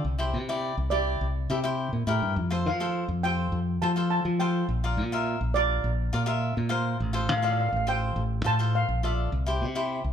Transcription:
Already playing: steel pan G5
0.04 fingered electric bass C2
0.19 cavaquinho E4 G4 C5
0.34 fingered electric bass C3
0.49 cavaquinho E4 G4 D5
0.77 fingered electric bass C2
0.90 cavaquinho E4 G4 D5, steel pan D5
1.21 fingered electric bass C2
1.50 fingered electric bass C3, cavaquinho E4 G4 A4
1.64 cavaquinho E4 G4 C5
1.93 fingered electric bass A#2
2.07 fingered electric bass A2, cavaquinho E4 G4 A#4
2.22 fingered electric bass G2
2.36 fingered electric bass F2
2.50 cavaquinho F4 A4 C5
2.66 fingered electric bass F3, steel pan F5
2.80 cavaquinho F4 A4 C5
3.08 fingered electric bass F2
3.23 cavaquinho F4 A4 C5, steel pan G5
3.52 fingered electric bass F2
3.82 fingered electric bass F3, cavaquinho F4 A4 C5, steel pan A5
3.96 cavaquinho F4 A4 C5
4.10 steel pan A5
4.25 fingered electric bass F3
4.40 cavaquinho F4 A4 C5, steel pan G5
4.69 fingered electric bass A#1
4.84 cavaquinho F4 A#4 D5
4.97 fingered electric bass A#2
5.12 cavaquinho F4 A#4 E5
5.41 fingered electric bass A#1
5.54 cavaquinho F4 A#4 D5, steel pan D5
5.84 fingered electric bass A#1
6.13 fingered electric bass A#2, cavaquinho F4 A#4 D5
6.26 cavaquinho F4 A#4 E5
6.57 fingered electric bass A#2
6.69 cavaquinho F4 A#4 C5
7.00 fingered electric bass A1
7.13 cavaquinho F4 A4 C5
7.29 fingered electric bass A2, steel pan F5
7.37 steel pan F5
7.42 cavaquinho F4 A4 D5, steel pan F5
7.53 steel pan F5
7.60 steel pan F5
7.69 fingered electric bass A1, steel pan F5
7.76 steel pan F5
7.87 cavaquinho F4 A4 C5, steel pan G5
8.16 fingered electric bass A1
8.44 fingered electric bass A2, cavaquinho F4 A4 C5, steel pan A5
8.59 cavaquinho F4 A4 C5
8.75 steel pan F5
8.89 fingered electric bass A#1
9.03 cavaquinho F4 A4 D5, steel pan E5
9.32 fingered electric bass C2
9.46 cavaquinho E4 G4 C5
9.61 fingered electric bass C3
9.75 cavaquinho E4 G4 C5
10.04 fingered electric bass C2

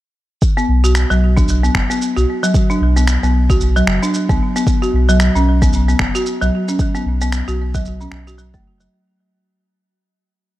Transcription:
0.42 kick, shaker
0.57 marimba B3, shaker
0.69 sub bass B1
0.84 marimba F#4, shaker
0.95 finger snap, shaker
1.10 sub bass B1, marimba F#3, shaker
1.37 marimba D4, kick, shaker
1.48 sub bass B1, shaker
1.63 marimba B3, shaker
1.75 sub bass F#1, finger snap, kick
1.90 marimba B3, shaker
2.02 shaker
2.17 sub bass B1, marimba F#4, shaker
2.43 marimba F#3, shaker
2.54 kick, shaker
2.70 marimba D4, shaker
2.81 sub bass B1
2.96 marimba B3, shaker
3.08 finger snap, shaker
3.23 sub bass B1, marimba B3, shaker
3.50 marimba F#4, kick, shaker
3.60 sub bass B1, shaker
3.76 marimba F#3, shaker
3.87 sub bass F#1, finger snap
4.03 marimba D4, shaker
4.14 shaker
4.29 sub bass B1, marimba B3, kick, shaker
4.56 marimba B3, shaker
4.67 kick, shaker
4.82 marimba F#4, shaker
4.93 sub bass B1
5.09 marimba F#3, shaker
5.20 finger snap, shaker
5.35 sub bass B1, marimba C#4, shaker
5.62 marimba B3, kick, shaker
5.73 sub bass B1, shaker
5.89 marimba B3, shaker
5.99 sub bass F#1, finger snap, kick
6.15 marimba F#4, shaker
6.26 shaker
6.41 sub bass B1, marimba F#3, shaker
6.68 marimba C#4, shaker
6.79 kick, shaker
6.95 marimba B3, shaker
7.06 sub bass B1
7.21 marimba B3, shaker
7.32 finger snap, shaker
7.48 sub bass B1, marimba F#4, shaker
7.75 marimba F#3, kick, shaker
7.85 sub bass B1, shaker
8.01 marimba C#4, shaker
8.12 sub bass B1, finger snap
8.27 marimba F#4, shaker
8.38 marimba F#3, shaker
8.54 sub bass F#1, marimba A3, kick, shaker
8.80 marimba F#3, shaker

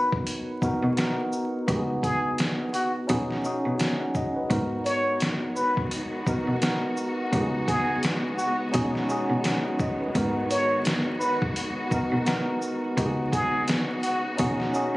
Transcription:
Already playing: cello G#2, tine electric piano B3 D#4 F#4 A#4 B4
0.12 kick
0.27 closed hi-hat
0.62 tine electric piano B3 D#4 F#4 A#4, kick, shaker
0.83 cello B2
0.97 tine electric piano B3 D#4 F#4 A#4, snare, closed hi-hat
1.32 shaker
1.67 cello C#2, tine electric piano B3 D#4 F#4 G4, kick, closed hi-hat
1.76 tine electric piano G#4
2.03 muted trumpet G#4, kick, closed hi-hat, shaker
2.38 snare, closed hi-hat
2.74 muted trumpet F#4, closed hi-hat, shaker
3.07 cello B2, tine electric piano C#4 D#4 F#4 G#4, kick, closed hi-hat
3.31 snare
3.44 tine electric piano C#4 D#4 F#4 G#4, shaker
3.65 cello B2
3.79 snare, closed hi-hat
4.00 tine electric piano F#5
4.15 tine electric piano D#5, kick, shaker
4.36 tine electric piano B4
4.50 cello G#2, string section D#3 G#3 B3 F#4, tine electric piano B3 D#4 F#4 A#4, kick, closed hi-hat
4.85 muted trumpet C#5, closed hi-hat, shaker
5.20 snare, closed hi-hat
5.56 muted trumpet B4, shaker
5.77 kick
5.91 closed hi-hat
6.26 tine electric piano B3 D#4 F#4 A#4, kick, shaker
6.48 cello B2
6.62 tine electric piano B3 D#4 F#4 A#4, snare, closed hi-hat
6.97 shaker
7.32 cello C#2, string section C#3, tine electric piano B3 D#4 F#4 G4, kick, closed hi-hat
7.41 tine electric piano G#4
7.68 muted trumpet G#4, kick, closed hi-hat, shaker
8.03 snare, closed hi-hat
8.37 muted trumpet F#4, shaker
8.72 cello B2, string section D#3, tine electric piano C#4 D#4 F#4 G#4, kick, closed hi-hat
8.95 snare
9.09 tine electric piano C#4 D#4 F#4 G#4, shaker
9.30 cello B2
9.44 snare, closed hi-hat
9.65 tine electric piano F#5
9.79 tine electric piano D#5, kick, shaker
10.01 tine electric piano B4
10.13 cello G#2, tine electric piano B3 D#4 F#4, string section F#4, kick, closed hi-hat
10.18 tine electric piano A#4
10.51 muted trumpet C#5, closed hi-hat, shaker
10.85 snare, closed hi-hat
11.19 muted trumpet B4, shaker
11.42 kick
11.56 closed hi-hat
11.91 tine electric piano B3 D#4 F#4 A#4, kick, shaker
12.12 cello B2
12.26 tine electric piano B3 D#4 F#4 A#4, snare, closed hi-hat
12.62 shaker
12.97 cello C#2, string section C#3 B3 F#4, tine electric piano B3 D#4 F#4 G4, kick, closed hi-hat
13.06 tine electric piano G#4
13.33 muted trumpet G#4, kick, closed hi-hat, shaker
13.68 snare, closed hi-hat
14.03 muted trumpet F#4, closed hi-hat, shaker
14.37 cello B2, string section D#3, tine electric piano C#4 D#4 F#4 G#4, kick, closed hi-hat
14.60 snare
14.73 tine electric piano C#4 D#4 F#4 G#4, shaker

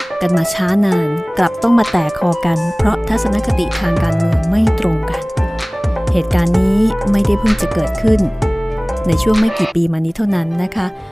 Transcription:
0.11 grand piano D5
0.21 closed hi-hat
0.29 closed hi-hat
0.34 grand piano E5, closed hi-hat
0.45 grand piano E5, closed hi-hat
0.68 closed hi-hat
0.92 grand piano A4, closed hi-hat
1.27 grand piano B4
1.39 grand piano C5, closed hi-hat
1.47 closed hi-hat
1.54 closed hi-hat
1.62 flute C6, closed hi-hat
1.86 clap, closed hi-hat
1.98 grand piano D5
2.09 closed hi-hat
2.21 grand piano C5
2.32 flute B5, closed hi-hat
2.56 flute A5, open hi-hat
2.79 808-style bass A1, grand piano A4, kick, closed hi-hat
3.15 grand piano B4
3.26 808-style bass B1, grand piano C5, closed hi-hat
3.32 closed hi-hat
3.39 808-style bass A1, closed hi-hat
3.44 closed hi-hat
3.50 808-style bass A1, flute G#5, kick, closed hi-hat
3.73 clap, closed hi-hat
3.85 grand piano D5
3.96 808-style bass A2, kick, closed hi-hat
4.04 closed hi-hat
4.09 grand piano E5, closed hi-hat
4.20 grand piano E5, closed hi-hat
4.32 808-style bass A1, kick
4.43 closed hi-hat
4.56 808-style bass E2
4.67 808-style bass A1, grand piano A4, kick, closed hi-hat
5.03 grand piano B4
5.14 grand piano C5, closed hi-hat
5.22 closed hi-hat
5.29 closed hi-hat
5.37 808-style bass A1, flute A5, kick, closed hi-hat
5.61 clap, closed hi-hat
5.73 grand piano D5
5.84 808-style bass A1, kick, closed hi-hat
5.96 grand piano C5
6.07 808-style bass A1, kick, closed hi-hat
6.31 808-style bass A1, kick, closed hi-hat
6.39 closed hi-hat
6.47 closed hi-hat
6.54 808-style bass E1, grand piano A4, kick, closed hi-hat
6.90 grand piano B4
7.01 grand piano C5, closed hi-hat
7.07 closed hi-hat
7.14 closed hi-hat
7.19 closed hi-hat
7.25 808-style bass E1, flute B5, kick, closed hi-hat
7.48 clap, closed hi-hat
7.61 grand piano D5
7.72 808-style bass B1, kick, closed hi-hat
7.79 closed hi-hat
7.84 grand piano E5, closed hi-hat
7.95 808-style bass D1, grand piano E5, closed hi-hat
8.08 808-style bass E1, kick
8.19 closed hi-hat
8.42 808-style bass F1, grand piano A4, kick, closed hi-hat
8.78 grand piano B4
8.89 808-style bass C2, grand piano C5, closed hi-hat
8.97 closed hi-hat
9.01 808-style bass F1, closed hi-hat
9.12 808-style bass E1, flute C6, kick, closed hi-hat
9.36 clap, closed hi-hat, reverse cymbal
9.48 grand piano D5
9.59 closed hi-hat

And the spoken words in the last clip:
กันมาช้านาน กลับต้องมาแตกคอกัน เพราะทัศนคติทางการเมืองไม่ตรงกันเหตุการณ์นี้ไม่ได้เพิ่งจะเกิดขึ้นในช่วงไม่กี่ปีมานี้เท่านั้นนะคะ